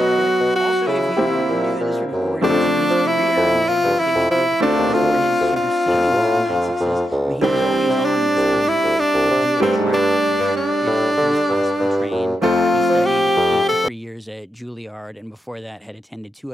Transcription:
0.00 0.16 B2 loud
0.00 1.15 F#3 medium
0.00 1.15 B3 medium
0.00 0.55 F#4 loud
0.00 1.16 F#4 medium
0.00 1.15 D#5 medium
0.40 0.51 B2 medium
0.56 0.89 F#4 loud
0.87 1.10 C#3 medium
0.87 1.80 E4 medium
1.17 1.41 C3 loud
1.17 2.40 A#3 medium
1.17 2.41 C4 medium
1.17 2.41 E4 medium
1.17 2.40 G4 medium
1.49 1.73 A#2 medium
1.80 2.04 A#2 medium
2.12 2.35 F#2 medium
2.41 2.66 F2 loud
2.41 4.57 F3 medium
2.41 4.57 A3 medium
2.41 4.57 C4 medium
2.41 3.08 D4 loud
2.41 2.50 G4 medium
2.50 4.61 A4 medium
2.90 3.02 F3 loud
3.07 3.70 E4 loud
3.37 3.60 F2 loud
3.68 4.01 F4 loud
3.83 3.95 G2 medium
3.99 4.30 E4 loud
4.15 4.26 F2 medium
4.30 4.42 F3 loud
4.30 4.59 E4 loud
4.60 4.73 D2 medium
4.60 7.07 A3 medium
4.60 7.07 C4 medium
4.60 7.07 D4 medium
4.60 4.95 D4 loud
4.60 7.08 F4 medium
4.60 7.08 A4 medium
4.78 4.89 D#2 medium
4.93 5.16 D2 loud
4.93 5.55 F4 loud
5.40 5.51 D2 loud
5.56 7.08 F4 loud
5.87 6.19 F2 loud
6.18 6.41 A2 loud
6.49 6.72 F2 medium
6.80 7.03 F2 loud
7.11 7.35 C#2 loud
7.41 7.66 C2 loud
7.41 9.57 G3 medium
7.41 9.57 C4 medium
7.41 8.07 C4 loud
7.41 9.57 D4 medium
7.41 9.58 E4 medium
7.41 9.58 G4 medium
7.89 8.01 C3 loud
8.05 8.70 D4 loud
8.36 8.60 C2 loud
8.68 9.01 E4 loud
8.83 8.95 D2 medium
8.99 9.62 D4 loud
9.14 9.26 C2 medium
9.30 9.42 C3 loud
9.60 9.73 G2 loud
9.60 12.07 G3 medium
9.60 12.07 A3 medium
9.60 9.76 C4 medium
9.60 12.07 D4 medium
9.60 12.08 G4 medium
9.60 12.08 A4 medium
9.77 9.89 G#2 medium
9.92 10.16 G2 loud
9.92 10.52 D4 loud
10.39 10.51 G2 medium
10.56 12.08 D4 medium
10.86 11.10 A2 loud
11.17 11.41 D3 loud
11.48 11.72 G2 medium
11.80 12.03 G2 loud
12.11 12.35 F#2 medium
12.41 12.66 F2 loud
12.41 13.88 F3 medium
12.41 13.88 A3 medium
12.41 13.88 C4 medium
12.41 13.07 F4 loud
12.41 13.88 F4 medium
12.41 13.88 A4 medium
12.89 13.01 F3 loud
13.06 13.68 G4 loud
13.36 13.60 F2 loud
13.68 13.88 A4 loud
13.84 13.88 G2 medium

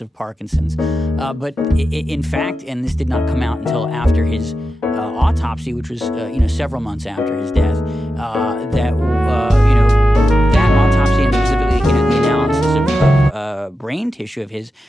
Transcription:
0.53 1.16 D#2 medium
0.78 1.29 A#3 medium
0.78 1.28 D#4 soft
0.78 1.28 G#4 soft
0.78 1.29 C#5 medium
1.57 1.69 A#3 medium
1.57 1.69 D#4 medium
1.57 1.69 G#4 medium
1.57 1.69 C#5 medium
1.70 2.34 D#2 medium
2.35 2.47 C#4 medium
2.35 2.47 E4 soft
2.35 2.47 A4 soft
2.35 2.47 D#5 medium
2.87 3.51 D#2 medium
3.13 3.63 C#4 soft
3.13 3.63 E4 soft
3.13 3.63 A4 soft
3.13 3.63 D#5 medium
3.65 4.03 D#3 soft
3.65 4.03 F#4 soft
3.65 4.03 A#4 soft
3.65 4.03 E5 medium
4.04 4.68 D#2 medium
4.04 4.64 A#3 soft
4.04 4.64 D#4 soft
4.04 4.64 G#4 soft
4.04 4.64 C#5 medium
4.82 5.42 B3 medium
4.82 5.42 E4 medium
4.82 5.42 A4 medium
4.82 5.42 C#5 medium
5.21 5.85 D#2 medium
6.01 6.60 B3 soft
6.01 6.60 E4 soft
6.01 6.60 A4 soft
6.01 6.60 C#5 medium
6.39 7.02 D#2 medium
7.17 7.55 C#4 medium
7.17 7.55 F#4 medium
7.17 7.55 B4 soft
7.17 7.55 D#5 medium
7.56 8.19 D#2 medium
7.56 8.15 A3 medium
7.56 8.15 D#4 soft
7.56 8.15 G#4 soft
7.56 8.15 B4 medium
8.34 8.71 B3 medium
8.34 8.71 E4 medium
8.34 8.71 A4 medium
8.34 8.72 C#5 medium
8.72 9.36 D#2 medium
8.72 9.32 B3 soft
8.72 9.32 E4 soft
8.72 9.32 A4 soft
8.72 9.32 C#5 soft
9.00 9.54 A2 medium
9.00 9.54 F#4 medium
9.50 10.50 G#1 medium
9.50 10.18 A#2 medium
9.50 10.19 G#4 medium
9.50 open hi-hat soft
9.89 closed hi-hat medium
10.15 10.29 C#3 medium
10.15 10.65 A#3 medium
10.15 10.65 D#4 medium
10.15 10.65 G#4 medium
10.15 10.29 A4 medium
10.15 10.65 C#5 medium
10.15 open hi-hat soft
10.28 10.53 D#3 medium
10.28 10.53 A#4 medium
10.28 closed hi-hat soft
10.53 10.66 A1 medium
10.53 11.28 F#3 medium
10.53 11.28 C#5 loud
10.53 kick medium
10.53 ride medium
10.67 11.80 G#1 medium
10.67 11.76 C#4 medium
10.67 11.76 E4 medium
10.67 11.77 A4 medium
10.67 11.77 D#5 medium
11.06 closed hi-hat medium
11.31 11.76 A#2 medium
11.31 11.76 F#4 medium
11.31 snare medium
11.45 closed hi-hat medium
11.71 kick medium
11.71 open hi-hat soft
11.79 11.84 A2 medium
11.79 11.86 G4 medium
11.83 12.96 D#2 medium
11.83 12.48 A#2 medium
11.83 12.22 G#3 medium
11.83 12.22 C#4 medium
11.83 12.22 F#4 medium
11.83 12.48 G#4 medium
11.83 12.22 A#4 medium
11.83 open hi-hat soft
12.10 snare medium
12.23 12.82 C#4 medium
12.23 12.83 E4 medium
12.23 12.82 A4 medium
12.23 12.83 D#5 medium
12.23 closed hi-hat medium
12.49 12.63 C#3 medium
12.49 12.63 A4 medium
12.61 12.88 D#3 medium
12.61 12.88 A#4 medium
12.61 closed hi-hat soft
12.87 13.31 F#3 medium
12.87 13.31 C#5 medium
12.87 snare medium
12.87 ride medium
13.01 13.31 C#2 medium
13.01 13.31 D#3 medium
13.01 13.31 F#4 medium
13.01 13.31 A#4 medium
13.01 13.31 E5 medium

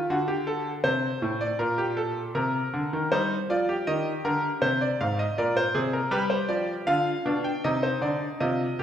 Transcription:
0.10 0.83 D3 medium
0.10 0.28 F#4 medium
0.28 0.46 G4 medium
0.47 0.70 A4 medium
0.84 1.07 C3 medium
0.84 1.39 C5 medium
1.22 1.46 A2 medium
1.41 1.59 D5 medium
1.59 2.33 A#2 medium
1.59 1.78 A#4 medium
1.78 1.97 G4 medium
1.97 2.21 A4 medium
2.35 2.59 C3 medium
2.35 3.09 A#4 medium
2.74 2.92 D3 medium
2.93 3.11 D#3 medium
3.12 3.35 G3 medium
3.12 3.35 D#4 medium
3.12 3.35 C5 medium
3.50 3.73 F3 medium
3.50 3.68 F4 medium
3.50 3.73 D5 medium
3.69 4.60 G4 medium
3.87 4.11 D#3 medium
3.87 4.10 D#5 medium
4.25 4.48 D3 medium
4.25 4.48 A#4 medium
4.62 4.85 C3 medium
4.62 4.80 C5 medium
4.81 5.00 D5 medium
5.01 5.24 G#2 medium
5.01 5.19 F5 medium
5.19 5.37 D#5 medium
5.38 5.61 A#2 medium
5.38 5.62 A#4 medium
5.38 5.56 D5 medium
5.57 5.80 C5 medium
5.75 5.98 C3 medium
5.75 5.98 G#4 medium
5.93 6.12 A#4 medium
6.11 6.35 G3 medium
6.11 6.86 G4 medium
6.11 6.30 B4 medium
6.30 6.49 C5 medium
6.48 6.73 F3 medium
6.48 6.73 D5 medium
6.87 7.11 D3 medium
6.87 7.11 F4 medium
6.87 7.43 F5 medium
7.25 7.49 B2 medium
7.25 7.50 D4 medium
7.44 7.63 G5 medium
7.64 7.88 C3 medium
7.64 8.39 D#4 medium
7.64 7.83 D#5 medium
7.83 8.02 C5 medium
8.01 8.26 D3 medium
8.01 8.26 D5 medium
8.40 8.64 C3 medium
8.40 8.65 F4 medium
8.40 8.82 D#5 medium
8.79 8.82 G4 medium

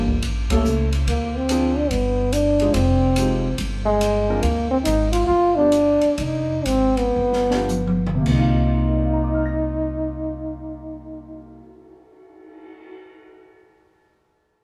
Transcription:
0.00 0.22 G1 medium
0.00 0.20 A#3 medium
0.08 kick medium
0.22 0.64 A1 medium
0.22 kick soft
0.22 ride medium
0.50 0.64 G3 medium
0.50 0.91 A3 medium
0.50 0.64 A#3 medium
0.50 0.64 C#4 medium
0.50 0.64 A4 medium
0.50 kick medium
0.50 ride medium
0.65 1.06 C#2 medium
0.65 hi-hat pedal soft
0.93 ride soft
1.07 1.87 D2 medium
1.07 1.37 A#3 medium
1.07 kick soft
1.07 ride medium
1.36 1.79 C4 medium
1.49 1.74 F3 medium
1.49 1.74 C4 medium
1.49 1.74 D4 medium
1.49 1.75 G#4 medium
1.49 hi-hat pedal medium
1.49 ride medium
1.77 1.92 D4 medium
1.91 2.71 G1 medium
1.91 2.34 B3 medium
1.91 kick soft
1.91 ride medium
2.33 2.76 D4 medium
2.33 hi-hat pedal soft
2.33 ride medium
2.60 2.74 F3 medium
2.60 2.74 G#3 medium
2.60 2.74 D#4 medium
2.60 2.74 G#4 medium
2.60 ride soft
2.74 3.55 F1 medium
2.74 3.59 C4 medium
2.74 kick soft
2.74 ride medium
3.16 3.41 F3 medium
3.16 3.42 G#3 medium
3.16 3.42 D#4 soft
3.16 3.42 G4 medium
3.16 hi-hat pedal medium
3.16 ride medium
3.58 4.39 G1 medium
3.58 kick soft
3.58 ride medium
3.85 4.38 G#3 loud
4.01 hi-hat pedal medium
4.01 ride medium
4.28 4.42 F3 medium
4.28 4.42 C4 medium
4.28 4.42 D4 medium
4.28 4.43 A#4 medium
4.42 4.82 D2 medium
4.42 4.68 A#3 medium
4.42 kick soft
4.42 ride medium
4.71 4.77 C4 medium
4.84 5.26 G#1 medium
4.84 5.10 D#4 medium
4.84 hi-hat pedal medium
4.84 ride medium
5.12 5.26 F4 medium
5.12 ride medium
5.27 5.98 G1 medium
5.27 5.57 F4 loud
5.27 kick soft
5.55 5.71 F3 medium
5.55 5.71 B3 soft
5.55 6.17 D4 loud
5.55 5.71 D4 medium
5.55 5.72 G4 medium
5.72 hi-hat pedal medium
5.72 ride medium
6.01 muted upright bass stroke soft
6.01 ride soft
6.18 6.62 F1 medium
6.18 6.67 D#4 medium
6.18 kick soft
6.18 ride medium
6.65 7.13 G#1 medium
6.65 7.00 C4 medium
6.65 hi-hat pedal medium
6.65 ride medium
6.97 8.06 B3 medium
6.97 ride soft
7.16 8.23 G1 medium
7.33 snare soft
7.51 7.68 F3 medium
7.51 7.68 B3 medium
7.51 7.68 D4 medium
7.51 7.68 G4 medium
7.51 snare medium
7.69 hi-hat pedal medium
7.69 high tom medium
7.87 high tom medium
8.07 mid tom medium
8.15 11.51 C3 medium
8.21 11.57 A#3 medium
8.26 11.59 C2 medium
8.26 11.64 C4 medium
8.26 11.61 D#4 medium
8.26 kick soft
8.26 crash medium
8.34 11.70 D#4 medium
8.39 11.76 F4 medium
8.65 cymbal swell soft
8.88 12.21 A#4 soft
8.96 12.29 D5 soft
9.04 12.37 F5 soft
9.13 12.46 A#5 soft
9.24 12.56 D6 soft
9.34 12.67 F6 soft
9.46 12.78 A#6 soft

